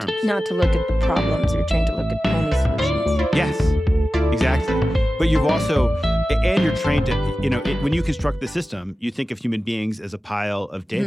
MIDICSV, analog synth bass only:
0, 0, Header, 1, 2, 480
1, 0, Start_track
1, 0, Key_signature, 0, "minor"
1, 0, Tempo, 540541
1, 556, Time_signature, 4, 2, 24, 8
1, 9091, End_track
2, 0, Start_track
2, 0, Title_t, "Analog synth bass"
2, 0, Program_c, 0, 38
2, 555, Note_on_c, 0, 33, 104
2, 723, Note_off_c, 0, 33, 0
2, 795, Note_on_c, 0, 33, 99
2, 963, Note_off_c, 0, 33, 0
2, 1034, Note_on_c, 0, 33, 99
2, 1203, Note_off_c, 0, 33, 0
2, 1275, Note_on_c, 0, 33, 96
2, 1443, Note_off_c, 0, 33, 0
2, 1514, Note_on_c, 0, 33, 105
2, 1683, Note_off_c, 0, 33, 0
2, 1755, Note_on_c, 0, 33, 93
2, 1923, Note_off_c, 0, 33, 0
2, 1996, Note_on_c, 0, 33, 108
2, 2164, Note_off_c, 0, 33, 0
2, 2236, Note_on_c, 0, 36, 88
2, 2404, Note_off_c, 0, 36, 0
2, 2474, Note_on_c, 0, 38, 104
2, 2642, Note_off_c, 0, 38, 0
2, 2715, Note_on_c, 0, 38, 107
2, 2883, Note_off_c, 0, 38, 0
2, 2955, Note_on_c, 0, 38, 98
2, 3124, Note_off_c, 0, 38, 0
2, 3194, Note_on_c, 0, 38, 103
2, 3363, Note_off_c, 0, 38, 0
2, 3435, Note_on_c, 0, 38, 106
2, 3603, Note_off_c, 0, 38, 0
2, 3675, Note_on_c, 0, 38, 103
2, 3843, Note_off_c, 0, 38, 0
2, 3915, Note_on_c, 0, 38, 106
2, 4084, Note_off_c, 0, 38, 0
2, 4157, Note_on_c, 0, 33, 94
2, 4492, Note_off_c, 0, 33, 0
2, 4637, Note_on_c, 0, 33, 104
2, 4804, Note_off_c, 0, 33, 0
2, 4877, Note_on_c, 0, 33, 110
2, 5044, Note_off_c, 0, 33, 0
2, 5117, Note_on_c, 0, 33, 96
2, 5284, Note_off_c, 0, 33, 0
2, 5358, Note_on_c, 0, 33, 103
2, 5525, Note_off_c, 0, 33, 0
2, 5598, Note_on_c, 0, 33, 99
2, 5765, Note_off_c, 0, 33, 0
2, 5838, Note_on_c, 0, 33, 93
2, 6005, Note_off_c, 0, 33, 0
2, 6078, Note_on_c, 0, 29, 87
2, 6318, Note_on_c, 0, 31, 108
2, 6332, Note_off_c, 0, 29, 0
2, 6486, Note_off_c, 0, 31, 0
2, 6558, Note_on_c, 0, 31, 97
2, 6725, Note_off_c, 0, 31, 0
2, 6797, Note_on_c, 0, 31, 94
2, 6964, Note_off_c, 0, 31, 0
2, 7036, Note_on_c, 0, 31, 96
2, 7204, Note_off_c, 0, 31, 0
2, 7275, Note_on_c, 0, 31, 99
2, 7443, Note_off_c, 0, 31, 0
2, 7517, Note_on_c, 0, 31, 99
2, 7684, Note_off_c, 0, 31, 0
2, 7757, Note_on_c, 0, 31, 101
2, 7925, Note_off_c, 0, 31, 0
2, 7996, Note_on_c, 0, 29, 91
2, 8164, Note_off_c, 0, 29, 0
2, 9091, End_track
0, 0, End_of_file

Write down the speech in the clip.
terms. not to look at the problems. You're trained to look at only solutions. Yes, exactly. But you've also, and you're trained to, you know, it, when you construct the system, you think of human beings as a pile of mm-hmm.